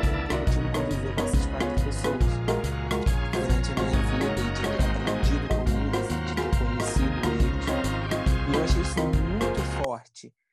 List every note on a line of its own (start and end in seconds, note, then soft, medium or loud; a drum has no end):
0.00 0.26 C#2 medium
0.00 0.26 E3 medium
0.00 0.27 A#3 medium
0.00 0.43 D4 medium
0.00 0.43 E4 medium
0.00 0.32 A4 loud
0.00 0.45 D5 medium
0.00 0.45 E5 medium
0.00 0.45 F#5 medium
0.00 kick medium
0.00 closed hi-hat medium
0.30 0.44 C2 medium
0.30 0.41 A#3 medium
0.30 0.48 A#3 medium
0.30 1.14 D#4 medium
0.30 0.41 E4 medium
0.30 0.41 F#4 medium
0.30 0.87 F#4 medium
0.30 0.41 D5 medium
0.30 cross-stick loud
0.30 closed hi-hat medium
0.46 0.84 B1 medium
0.46 1.13 B2 medium
0.46 1.30 D#3 medium
0.46 1.30 A#3 soft
0.46 1.31 C#4 medium
0.46 1.32 C#5 medium
0.46 1.32 D#5 medium
0.46 2.17 B5 medium
0.46 kick loud
0.46 closed hi-hat medium
0.74 0.84 B3 medium
0.74 0.84 D#4 medium
0.74 0.84 A#4 medium
0.74 0.84 C#5 medium
0.74 cross-stick loud
0.74 closed hi-hat medium
0.90 1.27 F#1 medium
0.90 closed hi-hat medium
1.17 1.27 B3 medium
1.17 1.28 D#4 medium
1.17 1.27 A#4 medium
1.17 1.28 C#5 medium
1.17 cross-stick loud
1.17 closed hi-hat medium
1.33 1.70 C#2 medium
1.33 2.00 C#3 medium
1.33 2.16 F3 medium
1.33 2.16 B3 soft
1.33 2.16 D#4 medium
1.33 2.19 C#5 medium
1.33 3.91 F5 medium
1.33 4.77 G#5 medium
1.33 kick medium
1.33 closed hi-hat medium
1.61 1.71 B3 medium
1.61 1.71 F4 medium
1.61 1.71 G#4 medium
1.61 1.71 C#5 medium
1.61 cross-stick loud
1.61 closed hi-hat medium
1.77 2.14 G#1 loud
1.77 kick medium
1.77 closed hi-hat medium
2.04 2.14 B3 medium
2.04 2.14 F4 medium
2.04 2.14 G#4 medium
2.04 2.14 B4 medium
2.04 cross-stick loud
2.04 closed hi-hat medium
2.20 2.57 A#1 loud
2.20 2.87 A#2 medium
2.20 2.87 G#3 soft
2.20 2.87 A#3 soft
2.20 2.87 F4 medium
2.20 3.91 A#5 medium
2.20 kick medium
2.20 closed hi-hat medium
2.48 2.58 G#3 medium
2.48 2.58 F4 medium
2.48 2.58 F#4 medium
2.48 2.58 A#4 medium
2.48 cross-stick medium
2.48 closed hi-hat medium
2.63 3.00 C#2 medium
2.63 2.92 F#4 medium
2.63 closed hi-hat medium
2.90 3.01 G#3 medium
2.90 3.01 F4 medium
2.90 3.06 F4 medium
2.90 3.01 F#4 medium
2.90 3.01 A#4 medium
2.90 cross-stick loud
2.90 closed hi-hat medium
3.06 3.43 A#1 medium
3.06 3.42 C#4 medium
3.06 3.41 F4 medium
3.06 3.43 G#4 medium
3.06 kick loud
3.06 closed hi-hat medium
3.33 3.44 G#3 medium
3.33 3.44 F4 medium
3.33 3.44 F#4 medium
3.33 3.44 C5 medium
3.33 cross-stick loud
3.33 closed hi-hat medium
3.43 3.90 C#4 medium
3.43 3.90 F4 medium
3.43 3.76 A#4 medium
3.49 3.73 A#1 medium
3.49 kick medium
3.49 closed hi-hat medium
3.77 3.91 A1 medium
3.77 3.87 G#3 medium
3.77 3.87 F4 medium
3.77 3.87 F#4 medium
3.77 3.94 A#4 medium
3.77 3.87 C5 medium
3.77 cross-stick loud
3.77 closed hi-hat medium
3.91 4.30 G#1 medium
3.91 4.60 G#2 medium
3.91 4.75 A#3 soft
3.91 4.29 C#4 medium
3.91 4.75 D#4 medium
3.91 4.28 F#4 medium
3.91 4.29 G#4 medium
3.91 5.65 D#5 medium
3.91 4.79 C#6 medium
3.91 kick loud
3.91 closed hi-hat medium
4.20 4.30 G#3 medium
4.20 4.30 D#4 medium
4.20 4.31 F#4 medium
4.20 4.31 C#5 medium
4.20 cross-stick medium
4.20 closed hi-hat medium
4.29 4.77 C#4 medium
4.29 4.77 F#4 medium
4.29 4.65 A#4 medium
4.36 4.73 F#1 medium
4.36 closed hi-hat medium
4.63 4.73 G#3 medium
4.63 4.74 D#4 medium
4.63 4.74 F#4 medium
4.63 4.77 C5 loud
4.63 4.74 C#5 medium
4.63 cross-stick loud
4.63 closed hi-hat medium
4.78 5.16 G#1 medium
4.78 5.46 G#2 medium
4.78 5.45 A#3 soft
4.78 5.06 C4 soft
4.78 5.06 D#4 medium
4.78 5.46 F#4 medium
4.78 4.91 C5 medium
4.78 5.65 G#5 medium
4.78 7.36 C6 medium
4.78 kick loud
4.78 closed hi-hat medium
5.06 5.17 G#3 medium
5.06 5.62 C4 medium
5.06 5.62 D#4 medium
5.06 5.17 D#4 medium
5.06 5.17 F#4 medium
5.06 5.47 G#4 medium
5.06 5.17 C5 medium
5.06 cross-stick loud
5.06 closed hi-hat medium
5.23 5.46 A#1 medium
5.23 kick medium
5.23 closed hi-hat medium
5.49 5.64 A1 medium
5.49 5.60 G#3 medium
5.49 5.60 D#4 medium
5.49 5.60 F#4 medium
5.49 5.60 D#5 medium
5.49 kick medium
5.49 cross-stick loud
5.49 closed hi-hat medium
5.66 6.03 G#1 loud
5.66 6.33 G#2 medium
5.66 6.33 F#3 soft
5.66 6.33 A#3 soft
5.66 6.33 C4 soft
5.66 6.33 F4 medium
5.66 7.38 F5 medium
5.66 7.39 A#5 medium
5.66 kick loud
5.66 closed hi-hat medium
5.93 6.03 A#3 medium
5.93 6.04 F4 medium
5.93 6.04 F#4 medium
5.93 6.04 C5 medium
5.93 cross-stick medium
5.93 closed hi-hat medium
6.09 6.47 D#2 medium
6.09 6.38 F#4 medium
6.09 closed hi-hat medium
6.36 7.19 A#3 medium
6.36 6.47 A#3 medium
6.36 6.86 C4 medium
6.36 6.89 F4 medium
6.36 6.47 F4 medium
6.36 6.47 F#4 medium
6.36 6.48 G#4 medium
6.36 cross-stick loud
6.36 closed hi-hat medium
6.53 6.90 G#1 medium
6.53 kick loud
6.53 closed hi-hat medium
6.80 6.91 A#3 medium
6.80 6.91 F4 medium
6.80 6.91 F#4 medium
6.80 6.91 D#5 medium
6.80 cross-stick loud
6.80 closed hi-hat medium
6.87 7.35 C4 medium
6.87 7.22 D#4 medium
6.87 7.24 G#4 medium
6.96 7.19 D#2 medium
6.96 kick medium
6.96 closed hi-hat medium
7.23 7.38 D2 medium
7.23 7.34 A#3 medium
7.23 7.38 D#4 medium
7.23 8.06 F4 medium
7.23 7.34 F4 medium
7.23 7.34 F#4 medium
7.23 7.75 A#4 loud
7.23 7.34 A#4 medium
7.23 cross-stick loud
7.23 closed hi-hat medium
7.39 7.77 C#2 medium
7.39 8.07 C#3 medium
7.39 8.06 F3 soft
7.39 8.06 C4 soft
7.39 8.06 D#4 medium
7.39 9.11 D#5 medium
7.39 9.85 F5 medium
7.39 9.85 C6 medium
7.39 9.11 C#6 medium
7.39 kick loud
7.39 closed hi-hat medium
7.67 7.77 C4 medium
7.67 7.77 D#4 medium
7.67 7.77 F4 medium
7.67 7.78 C#5 medium
7.67 cross-stick medium
7.67 closed hi-hat medium
7.76 8.02 A#4 medium
7.84 8.20 G#1 medium
7.84 closed hi-hat medium
8.01 8.10 G4 medium
8.09 8.93 C4 medium
8.09 8.21 C4 medium
8.09 8.21 D#4 medium
8.09 8.92 F4 medium
8.09 8.21 F4 medium
8.09 8.93 G#4 medium
8.09 8.21 D#5 medium
8.09 cross-stick medium
8.09 closed hi-hat medium
8.26 8.63 C2 medium
8.26 kick loud
8.26 closed hi-hat medium
8.54 8.64 C4 medium
8.54 8.64 D#4 medium
8.54 8.64 F4 medium
8.54 8.64 C5 medium
8.54 cross-stick loud
8.54 closed hi-hat medium
8.70 9.06 C#2 medium
8.70 kick medium
8.70 closed hi-hat medium
8.97 9.07 C4 medium
8.97 9.07 D#4 medium
8.97 9.07 F4 medium
8.97 9.07 A#4 medium
8.97 cross-stick loud
8.97 closed hi-hat medium
9.13 9.50 F#1 loud
9.13 9.80 F3 soft
9.13 9.80 G#3 soft
9.13 9.80 A#3 soft
9.13 9.80 C4 medium
9.13 9.85 G#5 medium
9.13 9.85 A#5 medium
9.13 kick loud
9.13 closed hi-hat medium
9.41 9.51 A#3 medium
9.41 9.51 F4 medium
9.41 9.51 G#4 medium
9.41 9.51 C5 medium
9.41 cross-stick medium
9.41 closed hi-hat medium
9.57 9.85 C#2 medium
9.57 9.85 F#4 medium
9.57 closed hi-hat medium